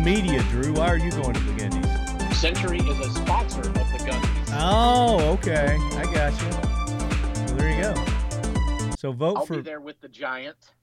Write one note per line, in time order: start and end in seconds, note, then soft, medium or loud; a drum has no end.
0.00 0.11 A1 medium
0.00 0.15 G3 loud
0.00 5.26 C4 medium
0.00 4.64 A4 medium
0.00 0.13 G5 loud
0.00 5.07 G5 medium
0.00 shaker soft
0.15 0.23 A1 loud
0.15 cross-stick medium
0.15 open hi-hat loud
0.28 0.35 A1 medium
0.28 0.36 C4 medium
0.28 0.42 A5 medium
0.28 shaker medium
0.39 0.48 A1 loud
0.39 0.51 G3 loud
0.39 kick loud
0.39 clap loud
0.39 shaker medium
0.52 0.59 A1 medium
0.52 shaker soft
0.63 0.71 A2 medium
0.63 0.72 C4 medium
0.63 open hi-hat loud
0.76 0.83 A1 medium
0.76 0.87 G3 loud
0.76 cross-stick medium
0.76 shaker medium
0.87 0.95 A1 loud
0.87 1.09 A5 loud
0.87 kick loud
0.87 shaker medium
1.00 1.07 A1 medium
1.00 1.08 C4 medium
1.00 shaker soft
1.11 1.19 A2 loud
1.11 1.23 G3 loud
1.11 open hi-hat loud
1.23 1.31 A1 medium
1.23 shaker medium
1.35 1.43 A1 loud
1.35 1.44 C4 medium
1.35 kick loud
1.35 cross-stick medium
1.35 clap loud
1.35 shaker medium
1.47 1.55 A1 medium
1.47 1.59 G3 loud
1.47 shaker soft
1.59 1.67 A2 medium
1.59 open hi-hat loud
1.71 1.79 A1 medium
1.71 1.79 C4 medium
1.71 shaker medium
1.83 1.91 A1 loud
1.83 1.95 G3 loud
1.83 2.05 G5 loud
1.83 kick loud
1.83 shaker medium
1.95 2.03 A1 medium
1.95 cross-stick medium
1.95 shaker soft
2.07 2.15 A1 loud
2.07 2.16 C4 medium
2.07 open hi-hat loud
2.19 2.27 A1 medium
2.19 2.31 G3 loud
2.19 2.34 A5 medium
2.19 shaker medium
2.31 2.39 A1 loud
2.31 kick loud
2.31 clap loud
2.31 shaker medium
2.43 2.51 A1 medium
2.43 2.52 C4 medium
2.43 shaker soft
2.55 2.63 A2 loud
2.55 2.67 G3 loud
2.55 cross-stick medium
2.55 clap medium
2.55 open hi-hat loud
2.67 2.75 A1 medium
2.67 shaker medium
2.79 2.87 A1 loud
2.79 2.88 C4 medium
2.79 3.01 D6 loud
2.79 kick loud
2.79 shaker medium
2.91 2.99 A1 medium
2.91 3.03 G3 loud
2.91 shaker soft
3.03 3.11 A2 loud
3.03 open hi-hat loud
3.15 3.23 A1 medium
3.15 3.20 E4 loud
3.15 cross-stick medium
3.15 shaker medium
3.27 3.35 A1 loud
3.27 3.32 C4 loud
3.27 kick loud
3.27 clap loud
3.27 shaker medium
3.39 3.47 A1 medium
3.39 3.44 G4 medium
3.39 shaker soft
3.51 3.59 A1 medium
3.51 3.60 G3 medium
3.51 open hi-hat loud
3.63 3.71 A1 medium
3.63 3.68 G3 medium
3.63 shaker medium
3.75 3.83 A1 loud
3.75 3.87 A3 loud
3.75 8.95 D4 medium
3.75 3.97 A5 loud
3.75 kick loud
3.75 shaker medium
3.87 3.95 A1 medium
3.87 shaker soft
3.99 4.07 A1 loud
3.99 4.08 D4 medium
3.99 open hi-hat loud
4.09 4.19 A1 medium
4.09 4.23 A3 loud
4.09 8.95 C5 medium
4.09 4.26 B5 medium
4.09 shaker medium
4.16 8.95 F5 medium
4.23 4.31 A1 loud
4.23 kick loud
4.23 cross-stick medium
4.23 clap loud
4.23 shaker medium
4.35 4.43 A1 medium
4.35 4.43 D4 medium
4.35 shaker soft
4.47 4.55 A2 medium
4.47 4.59 A3 loud
4.47 open hi-hat loud
4.59 4.67 A1 medium
4.59 shaker medium
4.71 4.79 A1 loud
4.71 4.80 D4 medium
4.71 4.93 B5 loud
4.71 kick loud
4.71 shaker medium
4.83 4.91 A1 medium
4.83 4.95 A3 loud
4.83 cross-stick medium
4.83 shaker soft
4.95 5.03 A2 loud
4.95 open hi-hat loud
5.07 5.15 A1 medium
5.07 5.15 D4 medium
5.07 shaker medium
5.19 5.27 A1 loud
5.19 5.31 A3 loud
5.19 kick loud
5.19 clap loud
5.19 shaker medium
5.31 5.39 A1 medium
5.31 shaker soft
5.43 5.51 A2 loud
5.43 5.52 D4 medium
5.43 cross-stick medium
5.43 open hi-hat loud
5.55 5.63 A1 medium
5.55 5.67 A3 loud
5.55 shaker medium
5.67 5.75 A1 loud
5.67 5.89 C6 loud
5.67 kick loud
5.67 shaker medium
5.79 5.87 A1 medium
5.79 5.87 D4 medium
5.79 shaker soft
5.91 5.99 A1 medium
5.91 6.03 A3 loud
5.91 open hi-hat loud
6.03 6.11 A1 medium
6.03 6.18 D6 medium
6.03 cross-stick medium
6.03 shaker medium
6.15 6.23 A1 loud
6.15 6.24 D4 medium
6.15 kick loud
6.15 clap loud
6.15 shaker medium
6.27 6.35 A1 medium
6.27 6.39 A3 loud
6.27 shaker soft
6.39 6.47 A2 medium
6.39 clap medium
6.39 open hi-hat loud
6.51 6.59 A1 medium
6.51 6.59 D4 medium
6.51 shaker medium
6.63 6.71 A1 loud
6.63 6.75 A3 loud
6.63 6.85 D6 loud
6.63 kick loud
6.63 cross-stick medium
6.63 shaker medium
6.76 6.83 A1 medium
6.76 shaker soft
6.87 6.95 A2 loud
6.87 6.96 D4 medium
6.87 open hi-hat loud
6.99 7.07 A1 medium
6.99 7.11 A3 loud
6.99 shaker medium
7.11 7.19 A1 loud
7.11 kick loud
7.11 clap loud
7.11 shaker medium
7.23 7.31 A1 medium
7.23 7.32 D4 medium
7.23 cross-stick medium
7.23 shaker soft
7.35 7.43 A2 loud
7.35 7.47 A3 loud
7.35 open hi-hat loud
7.47 7.55 A1 medium
7.47 shaker medium
7.59 7.67 A1 loud
7.59 7.68 D4 medium
7.59 7.81 A5 loud
7.59 kick loud
7.59 shaker medium
7.71 7.79 A1 medium
7.71 7.83 A3 loud
7.71 shaker soft
7.83 7.91 A1 medium
7.83 cross-stick medium
7.83 open hi-hat loud
7.95 8.03 A1 medium
7.95 8.04 D4 medium
7.95 8.09 B5 medium
7.95 shaker medium
8.07 8.15 A1 loud
8.07 8.19 A3 loud
8.07 kick loud
8.07 clap loud
8.07 shaker medium
8.19 8.27 A1 medium
8.19 shaker soft
8.31 8.39 A2 medium
8.31 8.40 D4 medium
8.31 open hi-hat loud
8.43 8.51 A1 medium
8.43 8.55 A3 loud
8.43 cross-stick medium
8.43 shaker medium
8.55 8.63 A1 loud
8.55 8.77 B5 loud
8.55 kick loud
8.55 shaker medium
8.67 8.75 A1 medium
8.67 8.75 D4 medium
8.67 shaker soft
8.79 8.87 A2 loud
8.79 8.91 A3 loud
8.79 open hi-hat loud
8.92 8.95 A1 medium
8.92 shaker medium